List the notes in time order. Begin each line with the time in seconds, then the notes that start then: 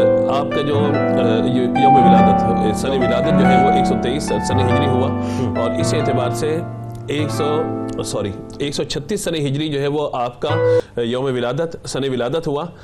Already playing: A2 G3 A3 B3 C4 D4 C5 D5
0.51 D5
0.73 A2
0.78 G3
0.84 B3
0.89 D4
0.94 E5
1.75 G5
1.96 D2
2.02 F#3
2.07 A3
2.12 E4
2.17 D5
3.01 E5
3.23 D2
3.29 F#3
3.34 A3
3.39 E4
3.44 F#5
4.28 A5
4.50 G2
4.55 A3
4.60 B3
4.65 F4
4.70 D5
5.55 E5
5.80 A#2
5.85 A3
5.90 D4
5.96 F4
6.00 F5
7.18 A2
7.24 A3
7.29 C4
7.34 G4
7.39 A4
10.49 A2 B4 B5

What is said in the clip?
آپ کا جو یوم ولادت سن ولادت جو ہے وہ ایک سو تیئیس سن ہجری ہوا۔ اور اس اعتبار سے ایک سو سوری ایک سو چھتیس سن ہجری جو ہے وہ آپ کا یوم ولادت سن ولادت ہوا